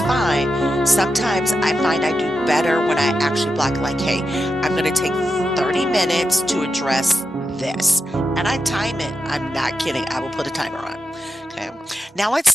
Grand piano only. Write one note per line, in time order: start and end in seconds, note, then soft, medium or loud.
0.04 3.58 C#2 soft
0.33 0.77 G#3 soft
0.61 1.06 C#4 soft
0.89 1.35 G#3 soft
1.18 1.47 A3 soft
1.49 1.96 G#3 soft
1.78 2.25 C#4 soft
2.07 2.54 G#3 soft
2.38 2.85 B3 soft
2.69 3.16 G#3 soft
2.98 3.49 G#2 soft
3.30 3.63 G#3 soft
3.63 8.08 C#2 soft
4.00 4.55 F#3 soft
4.34 4.90 C#4 soft
4.70 5.25 F#3 soft
5.04 5.38 G#3 soft
5.39 5.96 F#3 soft
5.75 6.34 C#4 soft
6.13 6.74 F#3 soft
6.50 7.15 A3 soft
6.91 7.58 F#3 soft
7.34 7.98 C#3 soft
7.75 8.12 F#3 soft
8.13 11.80 C#2 soft
8.13 11.80 G#2 soft
8.13 11.80 E3 soft
8.13 11.80 G#3 soft
8.13 11.80 C#4 soft
8.13 11.80 E4 soft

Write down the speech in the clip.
fine. Sometimes I find I do better when I actually block, like, hey, I'm going to take 30 minutes to address this. And I time it. I'm not kidding. I will put a timer on. Okay. Now let's